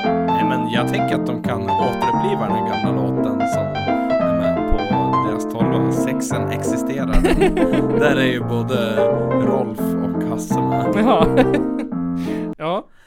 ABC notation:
X:1
M:4/4
L:1/8
Q:"Swing" 1/4=172
K:Fmix
V:1 name="Grand piano"
f a3 g f z2 | z a g b3 a g | z3 f =e g f e | e =e f g a c' z2 |
z8 | z3 [CFAc] [A,EFA] [B,B] [CFAc] z | z3 [D_ABd] [B,DFB] [Cc] [ABd] z | z4 a f c A |
B G z6 |]
V:2 name="Grand piano"
[F,,A,]2 [F,A,E] z C,,2 [F,A,E] z | G,,2 [G,B,F] z D,,2 [G,B,F] z | C,,2 [B,C=E] z G,,,2 [B,CE] z | F,,2 [A,EF] z C,,2 [A,EF] z |
[C,,=E,]2 [B,C=E] z [G,,,G,,]2 [B,CE] z | F,,2 [F,A,E] z C,,2 [F,A,E] z | B,,,2 [_A,B,D] z F,,,2 [A,B,D] z | [F,,A,]2 [F,A,E] z C,,2 [F,A,E] z |
C,,2 [B,CE] z F,,2 [F,A,E] z |]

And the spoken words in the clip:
Nej men jag tänker att de kan återuppliva den här gamla låten som är med på deras tolva, Sexen existerar den. Där är ju både Rolf och Hasse med Ja. ja.